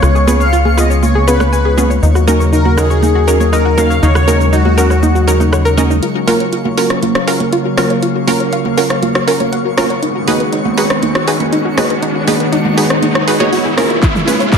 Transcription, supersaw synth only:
0, 0, Header, 1, 2, 480
1, 0, Start_track
1, 0, Key_signature, 6, "major"
1, 0, Tempo, 500000
1, 24, Time_signature, 4, 2, 24, 8
1, 13990, End_track
2, 0, Start_track
2, 0, Title_t, "Supersaw synth"
2, 0, Program_c, 0, 81
2, 0, Note_on_c, 0, 73, 110
2, 387, Note_on_c, 0, 77, 107
2, 404, Note_off_c, 0, 73, 0
2, 720, Note_off_c, 0, 77, 0
2, 745, Note_on_c, 0, 75, 93
2, 853, Note_off_c, 0, 75, 0
2, 985, Note_on_c, 0, 73, 92
2, 1226, Note_on_c, 0, 71, 90
2, 1232, Note_off_c, 0, 73, 0
2, 1449, Note_off_c, 0, 71, 0
2, 1466, Note_on_c, 0, 71, 78
2, 1801, Note_off_c, 0, 71, 0
2, 2425, Note_on_c, 0, 70, 98
2, 2665, Note_on_c, 0, 68, 99
2, 2672, Note_off_c, 0, 70, 0
2, 3385, Note_on_c, 0, 70, 93
2, 3406, Note_off_c, 0, 68, 0
2, 3626, Note_on_c, 0, 77, 105
2, 3632, Note_off_c, 0, 70, 0
2, 3865, Note_on_c, 0, 73, 116
2, 3872, Note_off_c, 0, 77, 0
2, 4345, Note_on_c, 0, 66, 93
2, 4359, Note_off_c, 0, 73, 0
2, 5506, Note_off_c, 0, 66, 0
2, 13990, End_track
0, 0, End_of_file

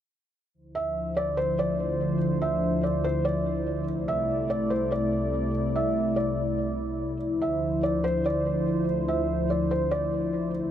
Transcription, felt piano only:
0, 0, Header, 1, 2, 480
1, 0, Start_track
1, 0, Key_signature, -1, "minor"
1, 0, Tempo, 416667
1, 622, Time_signature, 4, 2, 24, 8
1, 12336, End_track
2, 0, Start_track
2, 0, Title_t, "Felt piano"
2, 0, Program_c, 0, 0
2, 864, Note_on_c, 0, 76, 72
2, 1315, Note_off_c, 0, 76, 0
2, 1343, Note_on_c, 0, 74, 83
2, 1571, Note_off_c, 0, 74, 0
2, 1581, Note_on_c, 0, 72, 83
2, 1810, Note_off_c, 0, 72, 0
2, 1830, Note_on_c, 0, 74, 87
2, 2503, Note_off_c, 0, 74, 0
2, 2783, Note_on_c, 0, 76, 75
2, 3234, Note_off_c, 0, 76, 0
2, 3264, Note_on_c, 0, 74, 61
2, 3491, Note_off_c, 0, 74, 0
2, 3507, Note_on_c, 0, 72, 83
2, 3733, Note_off_c, 0, 72, 0
2, 3741, Note_on_c, 0, 74, 88
2, 4419, Note_off_c, 0, 74, 0
2, 4701, Note_on_c, 0, 76, 79
2, 5153, Note_off_c, 0, 76, 0
2, 5184, Note_on_c, 0, 74, 85
2, 5411, Note_off_c, 0, 74, 0
2, 5418, Note_on_c, 0, 72, 76
2, 5648, Note_off_c, 0, 72, 0
2, 5666, Note_on_c, 0, 74, 83
2, 6341, Note_off_c, 0, 74, 0
2, 6630, Note_on_c, 0, 76, 74
2, 7078, Note_off_c, 0, 76, 0
2, 7099, Note_on_c, 0, 74, 73
2, 8255, Note_off_c, 0, 74, 0
2, 8543, Note_on_c, 0, 76, 74
2, 8994, Note_off_c, 0, 76, 0
2, 9023, Note_on_c, 0, 74, 82
2, 9251, Note_off_c, 0, 74, 0
2, 9261, Note_on_c, 0, 72, 87
2, 9490, Note_off_c, 0, 72, 0
2, 9510, Note_on_c, 0, 74, 86
2, 10184, Note_off_c, 0, 74, 0
2, 10464, Note_on_c, 0, 76, 68
2, 10914, Note_off_c, 0, 76, 0
2, 10944, Note_on_c, 0, 74, 65
2, 11171, Note_off_c, 0, 74, 0
2, 11186, Note_on_c, 0, 72, 79
2, 11412, Note_off_c, 0, 72, 0
2, 11420, Note_on_c, 0, 74, 87
2, 12098, Note_off_c, 0, 74, 0
2, 12336, End_track
0, 0, End_of_file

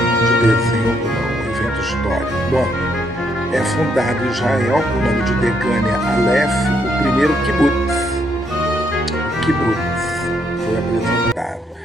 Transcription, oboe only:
0, 0, Header, 1, 2, 480
1, 0, Start_track
1, 0, Key_signature, -5, "major"
1, 0, Tempo, 420168
1, 1208, Time_signature, 3, 2, 24, 8
1, 3113, Tempo, 412939
1, 6961, Key_signature, -5, "minor"
1, 10313, Tempo, 423131
1, 13036, End_track
2, 0, Start_track
2, 0, Title_t, "Oboe"
2, 0, Program_c, 0, 68
2, 0, Note_on_c, 0, 70, 93
2, 942, Note_off_c, 0, 70, 0
2, 969, Note_on_c, 0, 70, 75
2, 1078, Note_off_c, 0, 70, 0
2, 1213, Note_on_c, 0, 68, 61
2, 1685, Note_on_c, 0, 73, 63
2, 1702, Note_off_c, 0, 68, 0
2, 1924, Note_on_c, 0, 70, 60
2, 1941, Note_off_c, 0, 73, 0
2, 2159, Note_on_c, 0, 72, 54
2, 2176, Note_off_c, 0, 70, 0
2, 2394, Note_off_c, 0, 72, 0
2, 2401, Note_on_c, 0, 73, 60
2, 2454, Note_off_c, 0, 73, 0
2, 2531, Note_on_c, 0, 75, 59
2, 2629, Note_off_c, 0, 75, 0
2, 2636, Note_on_c, 0, 73, 67
2, 2871, Note_off_c, 0, 73, 0
2, 2876, Note_on_c, 0, 72, 64
2, 3109, Note_off_c, 0, 72, 0
2, 3119, Note_on_c, 0, 70, 65
2, 3353, Note_off_c, 0, 70, 0
2, 3360, Note_on_c, 0, 68, 57
2, 3467, Note_off_c, 0, 68, 0
2, 3595, Note_on_c, 0, 65, 65
2, 3832, Note_off_c, 0, 65, 0
2, 3838, Note_on_c, 0, 65, 59
2, 3946, Note_off_c, 0, 65, 0
2, 4083, Note_on_c, 0, 63, 66
2, 4567, Note_on_c, 0, 68, 65
2, 4585, Note_off_c, 0, 63, 0
2, 4809, Note_on_c, 0, 65, 64
2, 4827, Note_off_c, 0, 68, 0
2, 5044, Note_on_c, 0, 66, 61
2, 5061, Note_off_c, 0, 65, 0
2, 5276, Note_off_c, 0, 66, 0
2, 5283, Note_on_c, 0, 68, 65
2, 5414, Note_on_c, 0, 72, 66
2, 5432, Note_off_c, 0, 68, 0
2, 5515, Note_off_c, 0, 72, 0
2, 5522, Note_on_c, 0, 70, 71
2, 5630, Note_off_c, 0, 70, 0
2, 5759, Note_on_c, 0, 68, 74
2, 5998, Note_on_c, 0, 66, 76
2, 6015, Note_off_c, 0, 68, 0
2, 6238, Note_off_c, 0, 66, 0
2, 6243, Note_on_c, 0, 65, 69
2, 6474, Note_on_c, 0, 72, 78
2, 6492, Note_off_c, 0, 65, 0
2, 6708, Note_off_c, 0, 72, 0
2, 6715, Note_on_c, 0, 75, 73
2, 6954, Note_on_c, 0, 77, 85
2, 6971, Note_off_c, 0, 75, 0
2, 7662, Note_off_c, 0, 77, 0
2, 7669, Note_on_c, 0, 78, 74
2, 7778, Note_off_c, 0, 78, 0
2, 7909, Note_on_c, 0, 77, 86
2, 8140, Note_on_c, 0, 75, 76
2, 8158, Note_off_c, 0, 77, 0
2, 8386, Note_on_c, 0, 73, 85
2, 8404, Note_off_c, 0, 75, 0
2, 9108, Note_off_c, 0, 73, 0
2, 9114, Note_on_c, 0, 77, 71
2, 9348, Note_off_c, 0, 77, 0
2, 9834, Note_on_c, 0, 75, 79
2, 10281, Note_off_c, 0, 75, 0
2, 10311, Note_on_c, 0, 68, 77
2, 10418, Note_off_c, 0, 68, 0
2, 10544, Note_on_c, 0, 70, 61
2, 10780, Note_off_c, 0, 70, 0
2, 10786, Note_on_c, 0, 67, 71
2, 11260, Note_off_c, 0, 67, 0
2, 11268, Note_on_c, 0, 65, 68
2, 12216, Note_off_c, 0, 65, 0
2, 12719, Note_on_c, 0, 70, 86
2, 13036, Note_off_c, 0, 70, 0
2, 13036, End_track
0, 0, End_of_file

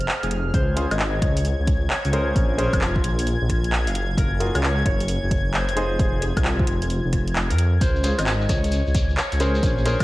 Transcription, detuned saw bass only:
0, 0, Header, 1, 2, 480
1, 0, Start_track
1, 0, Key_signature, -5, "major"
1, 0, Tempo, 454545
1, 569, Time_signature, 4, 2, 24, 8
1, 10592, End_track
2, 0, Start_track
2, 0, Title_t, "Detuned saw bass"
2, 0, Program_c, 0, 39
2, 240, Note_on_c, 0, 29, 76
2, 539, Note_off_c, 0, 29, 0
2, 568, Note_on_c, 0, 37, 100
2, 913, Note_off_c, 0, 37, 0
2, 961, Note_on_c, 0, 32, 95
2, 1259, Note_off_c, 0, 32, 0
2, 1287, Note_on_c, 0, 37, 91
2, 1632, Note_off_c, 0, 37, 0
2, 1684, Note_on_c, 0, 37, 103
2, 1981, Note_off_c, 0, 37, 0
2, 2163, Note_on_c, 0, 37, 81
2, 2460, Note_off_c, 0, 37, 0
2, 2487, Note_on_c, 0, 34, 97
2, 2832, Note_off_c, 0, 34, 0
2, 2883, Note_on_c, 0, 29, 98
2, 3180, Note_off_c, 0, 29, 0
2, 3209, Note_on_c, 0, 34, 89
2, 3553, Note_off_c, 0, 34, 0
2, 3603, Note_on_c, 0, 34, 106
2, 4084, Note_on_c, 0, 30, 82
2, 4100, Note_off_c, 0, 34, 0
2, 4381, Note_off_c, 0, 30, 0
2, 4408, Note_on_c, 0, 30, 100
2, 4753, Note_off_c, 0, 30, 0
2, 4804, Note_on_c, 0, 37, 98
2, 5101, Note_off_c, 0, 37, 0
2, 5128, Note_on_c, 0, 30, 90
2, 5473, Note_off_c, 0, 30, 0
2, 5523, Note_on_c, 0, 30, 106
2, 6004, Note_on_c, 0, 29, 78
2, 6020, Note_off_c, 0, 30, 0
2, 6301, Note_off_c, 0, 29, 0
2, 6327, Note_on_c, 0, 29, 101
2, 6672, Note_off_c, 0, 29, 0
2, 6723, Note_on_c, 0, 36, 95
2, 7020, Note_off_c, 0, 36, 0
2, 7050, Note_on_c, 0, 29, 91
2, 7394, Note_off_c, 0, 29, 0
2, 7444, Note_on_c, 0, 29, 99
2, 7925, Note_on_c, 0, 41, 97
2, 7940, Note_off_c, 0, 29, 0
2, 8221, Note_off_c, 0, 41, 0
2, 8248, Note_on_c, 0, 37, 101
2, 8593, Note_off_c, 0, 37, 0
2, 8644, Note_on_c, 0, 32, 97
2, 8941, Note_off_c, 0, 32, 0
2, 8969, Note_on_c, 0, 37, 95
2, 9313, Note_off_c, 0, 37, 0
2, 9366, Note_on_c, 0, 37, 105
2, 9662, Note_off_c, 0, 37, 0
2, 9846, Note_on_c, 0, 37, 79
2, 10142, Note_off_c, 0, 37, 0
2, 10169, Note_on_c, 0, 34, 103
2, 10513, Note_off_c, 0, 34, 0
2, 10592, End_track
0, 0, End_of_file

